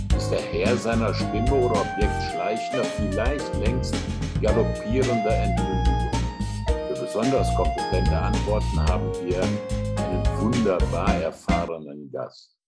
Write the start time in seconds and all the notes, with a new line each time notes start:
0.10 G#1 D#3 G#3 C#4 F#4, kick, closed hi-hat, muted conga
0.14 C5
0.38 closed hi-hat
0.53 F#1
0.65 G#2, snare, closed hi-hat
0.69 C#5
0.92 G#1, snare, closed hi-hat
1.08 closed hi-hat
1.20 D#3 G#3 C#4 F#4 F5, closed hi-hat, muted conga, high conga
1.34 G#1
1.47 D#3 G#3 C#4 D#4, kick, closed hi-hat, muted conga
1.62 closed hi-hat
1.74 F#1 G5, snare, closed hi-hat, high conga
2.01 F1 F3 A#3 D#4 G4, kick, open hi-hat, high conga
2.16 closed hi-hat
2.29 F5, closed hi-hat, muted conga
2.56 closed hi-hat
2.71 D#5, snare, closed hi-hat
2.83 snare, closed hi-hat, muted conga
2.98 F1
3.12 D5, closed hi-hat
3.25 kick, closed hi-hat
3.38 F3 A#3 D#4 G4 C5, closed hi-hat, muted conga
3.53 F1, closed hi-hat
3.65 A#1 F3 A#3 D#4 G4, kick, closed hi-hat, muted conga, high conga
3.81 F1
3.93 snare, closed hi-hat, high conga
4.07 F1, snare, closed hi-hat, high conga
4.21 snare, low conga
4.35 A1, floor tom, low conga
4.48 A#1 F3 A#3 D#4 G#4 D#5, kick, closed hi-hat
4.75 closed hi-hat
4.90 G#1
5.02 A#2 F5, snare, closed hi-hat, muted conga
5.30 A#1, snare, closed hi-hat
5.44 closed hi-hat
5.57 F3 A#3 D#4 A#4 G#5, closed hi-hat, muted conga, high conga
5.72 A#1
5.85 F3 A#3 D#4 G#4, kick, closed hi-hat, muted conga
6.00 closed hi-hat
6.12 A#1 A#5, snare, closed hi-hat, high conga
6.40 G#1, open hi-hat, high conga
6.55 closed hi-hat
6.67 F3 A#3 D#4 A#4 D#5, kick, closed hi-hat, muted conga
6.95 closed hi-hat
7.10 closed hi-hat
7.22 F5, snare, closed hi-hat, muted conga
7.38 A#1
7.51 closed hi-hat
7.65 kick, closed hi-hat
7.77 F3 A#3 D#4 G#4 G#5, closed hi-hat, muted conga
7.92 A#1, closed hi-hat
8.05 D#2 F3 A#3 D#4 G#4, kick, closed hi-hat, muted conga, high conga
8.21 A#1
8.33 A#5, snare, closed hi-hat, high conga
8.48 A#1, closed hi-hat
8.61 open hi-hat
8.74 D#2, closed hi-hat
8.87 G#1 G#3 C#4 F#4 A#4, kick, closed hi-hat, muted conga
9.14 closed hi-hat
9.30 F#1, snare
9.42 G#2 C5, snare, closed hi-hat, muted conga
9.69 G#1, snare, closed hi-hat
9.85 closed hi-hat
9.96 G#3 C#4 F#4 G#4 D#5, closed hi-hat, muted conga, high conga
10.12 G#1
10.25 G#3 C#4 F#4 G#4, kick, closed hi-hat, muted conga
10.34 C#5
10.40 closed hi-hat
10.52 F#1, snare, closed hi-hat, high conga
10.79 F1 G3 C4 F4 A#4, kick, open hi-hat, high conga
10.94 closed hi-hat
11.07 F2 C4 D#4 F4 F5, kick, snare, high conga
11.49 F2 C4 D#4 F4 F5, kick, snare, high conga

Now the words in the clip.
Ist er Herr seiner Stimme oder Objekt schleichender, vielleicht längst galoppierender Entmündigung? Für besonders kompetente Antworten haben wir einen wunderbar erfahrenen Gast.